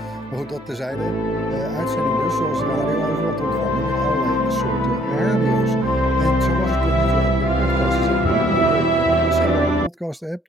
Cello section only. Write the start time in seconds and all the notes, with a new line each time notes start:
Already playing: A2
0.90 A3
1.75 C4
2.58 D4
3.38 C4
4.59 B3
5.01 A3
5.83 C4
6.64 E4
7.45 F4
8.25 E4
9.46 D4